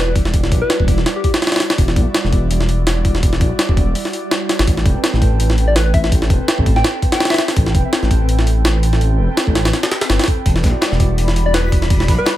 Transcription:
Already playing: E1
0.07 G3 E4 F#4 B4 D5
0.16 kick, open hi-hat
0.25 snare
0.34 E1 G3 E4 F#4 D5, kick, open hi-hat
0.44 snare
0.52 B1, kick, open hi-hat
0.62 B4
0.70 snare, open hi-hat
0.80 E1, kick
0.88 kick, open hi-hat
0.98 snare
1.06 snare, open hi-hat
1.16 G4
1.24 G4, kick, open hi-hat
1.34 snare, open hi-hat
1.42 snare, open hi-hat
1.47 snare, open hi-hat
1.52 G3 E4 F#4 D5, snare, open hi-hat
1.56 snare, open hi-hat
1.60 snare, open hi-hat
1.70 snare, open hi-hat
1.78 E1 G3 E4 F#4 D5, kick, open hi-hat
1.88 snare
1.96 B1, kick, open hi-hat
2.14 snare, open hi-hat
2.24 E1, snare
2.33 kick, open hi-hat
2.51 E1, open hi-hat
2.60 snare
2.69 open hi-hat
2.87 snare, open hi-hat
2.97 G3 E4 F#4 D5
3.05 kick, open hi-hat
3.15 snare
3.23 E1 G3 E4 F#4 D5, kick, open hi-hat
3.33 snare
3.41 B1, kick, open hi-hat
3.59 snare, open hi-hat
3.69 E1, kick
3.77 kick, open hi-hat
3.95 open hi-hat
4.05 snare
4.13 G3 E4 F#4 D5, open hi-hat
4.31 snare, open hi-hat
4.49 snare, open hi-hat
4.59 G1, snare, open hi-hat
4.67 A1 C4 A4 B4 G5, kick, open hi-hat
4.77 snare
4.86 E1, kick, open hi-hat
5.04 snare, open hi-hat
5.13 A1, snare
5.22 kick, open hi-hat
5.40 A1, open hi-hat
5.50 snare
5.58 open hi-hat
5.68 D5
5.76 B4, snare, open hi-hat
5.86 C4 A4 B4 G5
5.94 E5, kick, open hi-hat
6.04 E5, snare
6.12 A1 C4 A4 B4 G5, kick, open hi-hat
6.22 snare
6.30 E1, kick, open hi-hat
6.48 snare, open hi-hat
6.58 A1, kick
6.66 kick, open hi-hat
6.76 G5, snare
6.84 snare, open hi-hat
7.02 kick, open hi-hat
7.12 G5, snare, open hi-hat
7.20 snare, open hi-hat
7.25 snare, open hi-hat
7.30 C4 A4 B4 E5 G5, snare, open hi-hat
7.34 snare, open hi-hat
7.38 snare, open hi-hat
7.48 snare, open hi-hat
7.56 A1 C4 A4 B4 G5, kick, open hi-hat
7.66 snare
7.75 E1, kick, open hi-hat
7.93 snare, open hi-hat
8.03 A1, snare
8.11 kick, open hi-hat
8.29 A1, open hi-hat
8.39 snare
8.47 open hi-hat
8.65 snare, open hi-hat
8.75 C4 A4 B4 G5
8.83 open hi-hat
8.93 snare
9.01 A1 C4 A4 B4 G5, open hi-hat
9.19 E1
9.37 snare, open hi-hat
9.47 A1, kick
9.55 snare, open hi-hat
9.65 snare, open hi-hat
9.73 snare, open hi-hat
9.83 snare, open hi-hat
9.91 C4 A4 B4 G5, snare, open hi-hat
10.01 snare, open hi-hat
10.10 G1, snare, open hi-hat
10.19 snare, open hi-hat
10.24 snare, open hi-hat
10.28 kick, open hi-hat
10.46 E1 G3 E4 F#4 D5 B5, kick, closed hi-hat, open hi-hat
10.56 snare, closed hi-hat
10.63 B1, kick, snare, closed hi-hat, open hi-hat
10.82 snare, closed hi-hat, open hi-hat
10.91 E1, snare
11.00 kick, closed hi-hat, open hi-hat
11.18 E1, closed hi-hat, open hi-hat
11.28 snare, closed hi-hat
11.36 closed hi-hat, open hi-hat
11.46 D5
11.54 B4, snare, closed hi-hat, open hi-hat
11.64 G3 E4 F#4 B4 D5
11.72 kick, closed hi-hat, open hi-hat
11.82 snare, closed hi-hat
11.90 E1 G3 E4 F#4 D5, kick, open hi-hat
12.00 snare
12.08 B1, kick, snare, closed hi-hat, open hi-hat
12.18 B4
12.26 snare, closed hi-hat, open hi-hat

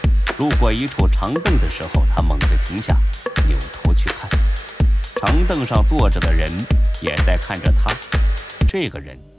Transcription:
0.04 kick, closed hi-hat
0.28 clap, open hi-hat
0.41 closed hi-hat
0.52 kick, clap, closed hi-hat
0.76 open hi-hat
0.88 closed hi-hat
0.99 kick, closed hi-hat
1.23 open hi-hat
1.36 cross-stick, closed hi-hat
1.47 kick, clap, closed hi-hat
1.59 closed hi-hat
1.71 open hi-hat
1.83 closed hi-hat
1.94 kick, closed hi-hat
2.18 kick, open hi-hat
2.31 closed hi-hat
2.42 kick, clap, closed hi-hat
2.66 open hi-hat
2.78 closed hi-hat
2.90 kick, closed hi-hat
3.13 open hi-hat
3.26 cross-stick, closed hi-hat
3.37 kick, clap, closed hi-hat
3.50 closed hi-hat
3.61 open hi-hat
3.74 closed hi-hat
3.85 kick, closed hi-hat
3.98 closed hi-hat
4.09 clap, open hi-hat
4.21 closed hi-hat
4.32 kick, clap, closed hi-hat
4.56 open hi-hat
4.69 closed hi-hat
4.80 kick, closed hi-hat
5.04 open hi-hat
5.16 cross-stick, closed hi-hat
5.28 kick, clap, closed hi-hat
5.40 closed hi-hat
5.52 open hi-hat
5.64 closed hi-hat
5.75 kick, closed hi-hat, shaker
5.88 shaker
5.99 kick, open hi-hat
6.12 closed hi-hat, shaker
6.23 kick, clap, closed hi-hat, shaker
6.36 shaker
6.47 open hi-hat
6.59 closed hi-hat, shaker
6.71 kick, closed hi-hat, shaker
6.83 shaker
6.94 open hi-hat
7.07 cross-stick, closed hi-hat, shaker
7.18 kick, clap, closed hi-hat, shaker
7.30 closed hi-hat, shaker
7.42 open hi-hat
7.55 closed hi-hat, shaker
7.65 kick, closed hi-hat, shaker
7.79 shaker
7.90 clap, open hi-hat
8.02 closed hi-hat, shaker
8.13 kick, clap, closed hi-hat, shaker
8.26 shaker
8.38 open hi-hat
8.50 closed hi-hat, shaker
8.61 kick, closed hi-hat, shaker

